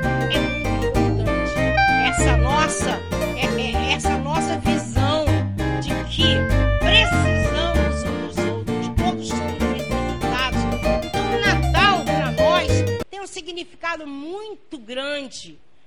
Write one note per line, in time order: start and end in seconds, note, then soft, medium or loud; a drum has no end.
0.00 0.32 C2 medium
0.00 0.22 C3 medium
0.00 0.23 G3 medium
0.00 0.23 D#4 medium
0.00 0.53 C5 medium
0.04 0.23 A#3 medium
0.04 0.23 G4 medium
0.21 0.34 A#4 medium
0.33 0.63 A#1 medium
0.33 0.44 C3 medium
0.33 0.44 G3 medium
0.33 0.45 A#3 medium
0.33 0.45 D#4 medium
0.33 0.45 G4 medium
0.33 0.64 D5 medium
0.64 0.94 G1 medium
0.64 0.84 C3 medium
0.64 0.84 G3 medium
0.64 0.84 A#3 medium
0.64 0.84 D#4 medium
0.64 0.84 G4 medium
0.64 0.83 C5 medium
0.82 0.87 A#4 medium
0.94 1.24 G#1 medium
0.94 1.05 C3 medium
0.94 1.06 G3 medium
0.94 1.06 A#3 medium
0.94 1.06 D#4 loud
0.94 1.06 G4 loud
0.94 1.20 G4 medium
1.25 1.55 A1 medium
1.25 1.45 F3 medium
1.25 1.45 C4 medium
1.25 1.46 D#4 medium
1.25 1.46 A4 medium
1.25 1.60 D5 medium
1.56 1.86 B1 medium
1.56 1.67 F3 medium
1.56 1.67 C4 medium
1.56 1.67 D#4 medium
1.56 1.67 A4 loud
1.56 1.76 D#5 medium
1.77 2.09 G5 loud
1.88 2.17 A#1 medium
1.88 2.07 F3 medium
1.88 2.07 C4 medium
1.88 2.07 D#4 medium
1.88 2.07 A4 medium
2.08 2.20 F5 medium
2.18 2.48 C2 medium
2.18 2.29 F3 medium
2.18 2.29 C4 medium
2.18 2.29 D#4 loud
2.18 2.30 A4 loud
2.18 2.40 D#5 medium
2.39 2.99 D5 medium
2.49 2.66 A#1 medium
2.49 2.69 D3 medium
2.49 2.69 F3 medium
2.49 2.69 G#3 medium
2.49 2.69 A#3 medium
2.49 2.69 D4 medium
2.49 2.69 F4 medium
2.49 2.69 G#4 medium
2.49 2.69 A#4 medium
2.67 2.80 G4 medium
2.67 muted upright bass stroke soft
2.79 3.10 F2 medium
2.79 2.91 D3 medium
2.79 2.91 F3 medium
2.79 2.91 G#3 medium
2.79 2.91 A#3 medium
2.79 2.91 D4 medium
2.79 2.91 F4 medium
2.79 2.90 G#4 medium
2.79 2.91 G#4 medium
2.79 2.91 A#4 medium
2.91 3.13 A#4 medium
3.11 3.41 A#1 medium
3.11 3.30 D3 medium
3.11 3.30 F3 medium
3.11 3.31 G#3 medium
3.11 3.31 A#3 medium
3.11 3.31 D4 medium
3.11 3.31 F4 medium
3.11 3.31 G#4 medium
3.11 3.31 A#4 medium
3.11 3.21 C5 loud
3.21 3.42 D5 loud
3.42 3.72 D2 medium
3.42 3.52 D3 medium
3.42 3.52 F3 medium
3.42 3.53 G#3 medium
3.42 3.53 A#3 medium
3.42 3.53 D4 medium
3.42 3.53 F4 loud
3.42 3.53 G#4 medium
3.42 3.53 A#4 medium
3.42 3.50 C5 medium
3.50 4.12 A#4 medium
3.73 4.03 D#2 medium
3.73 3.92 D#3 medium
3.73 3.92 G3 medium
3.73 3.93 A#3 medium
3.73 3.93 D4 medium
3.73 3.93 G4 medium
4.04 4.33 D#2 medium
4.04 4.14 D#3 medium
4.04 4.14 G3 medium
4.04 4.14 A#3 medium
4.04 4.15 D4 medium
4.04 4.15 G4 medium
4.33 4.63 G2 medium
4.33 4.54 D#3 medium
4.33 4.54 G3 medium
4.33 4.54 A#3 medium
4.33 4.54 D4 medium
4.33 4.54 G4 medium
4.64 4.95 A#2 medium
4.64 4.76 D#3 medium
4.64 4.76 G3 medium
4.64 4.76 A#3 medium
4.64 4.76 D4 medium
4.64 4.76 G4 loud
4.95 5.13 G#2 medium
4.95 5.15 D#3 medium
4.95 5.15 G3 medium
4.95 5.15 C4 medium
4.95 5.15 D#4 medium
4.95 5.16 G#4 medium
5.14 muted upright bass stroke soft
5.26 5.57 G2 medium
5.26 5.37 D#3 medium
5.26 5.37 G3 medium
5.26 5.37 C4 medium
5.26 5.38 D#4 medium
5.26 5.38 G#4 medium
5.57 5.87 C2 medium
5.57 5.78 D#3 medium
5.57 5.78 G3 medium
5.57 5.78 C4 medium
5.57 5.78 D#4 medium
5.57 5.78 G#4 medium
5.87 6.18 A#1 medium
5.87 6.00 D#3 medium
5.87 6.00 G3 medium
5.87 6.00 C4 medium
5.87 6.00 D#4 medium
5.87 6.00 G#4 loud
6.18 6.49 F1 medium
6.18 6.39 F3 medium
6.18 6.39 C4 medium
6.18 6.39 D#4 medium
6.18 6.40 G#4 medium
6.18 6.50 C5 medium
6.49 6.80 G1 medium
6.49 6.60 F3 medium
6.49 6.61 C4 medium
6.49 6.61 D#4 medium
6.49 6.61 G#4 medium
6.49 6.85 D5 medium
6.80 7.10 G#1 medium
6.80 7.00 F3 medium
6.80 7.00 C4 medium
6.80 7.01 D#4 medium
6.80 7.01 G#4 medium
6.80 7.05 D#5 loud
7.04 7.24 F5 loud
7.11 7.41 F1 medium
7.11 7.23 F3 medium
7.11 7.23 C4 medium
7.11 7.23 D#4 loud
7.11 7.23 G#4 loud
7.25 7.47 D#5 medium
7.42 7.73 A#1 medium
7.42 7.62 D3 medium
7.42 7.63 F3 medium
7.42 7.63 G#3 medium
7.42 7.63 A#3 medium
7.42 7.63 D4 medium
7.42 7.63 F4 medium
7.42 7.63 G#4 medium
7.42 7.63 A#4 medium
7.42 8.37 D5 medium
7.73 8.04 D2 medium
7.73 7.85 D3 medium
7.73 7.85 F3 medium
7.73 7.85 G#3 medium
7.73 7.85 A#3 medium
7.73 7.85 D4 medium
7.73 7.85 F4 medium
7.73 7.85 G#4 medium
7.73 7.85 A#4 medium
8.05 8.35 F2 medium
8.05 8.25 D3 medium
8.05 8.24 F3 medium
8.05 8.25 G#3 medium
8.05 8.25 A#3 medium
8.05 8.24 D4 medium
8.05 8.25 F4 medium
8.05 8.26 G#4 medium
8.05 8.25 A#4 medium
8.35 8.66 G#2 medium
8.35 8.47 D3 medium
8.35 8.47 F3 medium
8.35 8.47 G#3 medium
8.35 8.47 A#3 medium
8.35 8.47 D4 medium
8.35 8.47 F4 medium
8.35 8.47 G#4 medium
8.35 8.47 A#4 medium
8.66 8.96 A#2 medium
8.66 8.86 D3 medium
8.66 8.86 F3 medium
8.66 8.87 A#3 medium
8.66 8.87 D4 medium
8.66 8.87 A4 medium
8.96 9.27 A2 medium
8.96 9.08 D3 medium
8.96 9.09 F3 medium
8.96 9.09 A#3 medium
8.96 9.09 D4 medium
8.96 9.09 A4 medium
9.28 9.58 F2 medium
9.28 9.49 D3 medium
9.28 9.49 F3 medium
9.28 9.49 A#3 medium
9.28 9.49 D4 medium
9.28 9.47 A4 medium
9.28 9.49 A4 medium
9.48 9.60 A#4 medium
9.58 9.89 D2 medium
9.58 9.70 D3 medium
9.58 9.70 F3 medium
9.58 9.70 A#3 medium
9.58 9.71 D4 medium
9.58 9.71 A4 medium
9.58 9.78 C5 medium
9.79 9.91 D5 medium
9.89 10.20 A#1 medium
9.89 10.10 D3 medium
9.89 10.10 F3 medium
9.89 10.11 A#3 medium
9.89 10.11 D4 medium
9.89 10.11 G4 medium
9.89 10.08 C5 medium
10.09 10.21 F4 medium
10.21 10.51 A1 medium
10.21 10.32 D3 medium
10.21 10.32 F3 medium
10.21 10.32 A#3 medium
10.21 10.32 D4 medium
10.21 10.32 G4 medium
10.21 10.39 A4 medium
10.39 10.52 D5 loud
10.52 10.82 G1 medium
10.52 10.72 D3 medium
10.52 10.72 F3 medium
10.52 10.72 A#3 medium
10.52 10.73 D4 medium
10.52 10.73 G4 medium
10.52 10.70 C5 medium
10.72 10.85 D5 medium
10.82 10.99 A1 medium
10.82 10.94 D3 medium
10.82 10.94 F3 medium
10.82 10.94 A#3 medium
10.82 10.94 D4 loud
10.82 10.94 G4 medium
10.82 11.02 D#5 medium
11.01 11.13 F5 medium
11.01 muted upright bass stroke soft
11.13 11.44 A#1 medium
11.13 11.33 D#3 medium
11.13 11.33 G3 medium
11.13 11.34 A#3 medium
11.13 11.34 D4 medium
11.13 11.34 G4 medium
11.13 11.31 G5 loud
11.32 11.45 A#4 medium
11.44 11.75 C2 medium
11.44 11.56 D#3 medium
11.44 11.56 G3 medium
11.44 11.56 A#3 medium
11.44 11.56 D4 medium
11.44 11.56 G4 medium
11.44 11.63 D5 medium
11.63 11.75 F5 medium
11.76 12.06 D2 medium
11.76 11.95 D#3 medium
11.76 11.96 G3 medium
11.76 11.96 A#3 medium
11.76 11.96 D4 medium
11.76 11.96 G4 medium
11.76 11.95 G5 medium
11.95 12.06 F5 medium
12.06 12.37 D#2 medium
12.06 12.17 D#3 medium
12.06 12.17 G3 medium
12.06 12.17 A#3 medium
12.06 12.17 D4 medium
12.06 12.18 G4 loud
12.06 12.24 D#5 medium
12.26 12.37 D5 medium
12.37 12.68 F2 medium
12.37 12.57 F3 medium
12.37 12.58 C4 medium
12.37 12.58 D#4 medium
12.37 12.58 A4 medium
12.37 12.55 D#5 medium
12.56 12.68 C5 medium
12.68 12.98 G2 medium
12.68 12.79 F3 medium
12.68 12.79 C4 medium
12.68 12.79 D#4 medium
12.68 12.80 A4 medium
12.68 12.86 B4 medium
12.87 12.99 A#4 medium
13.00 13.03 A4 medium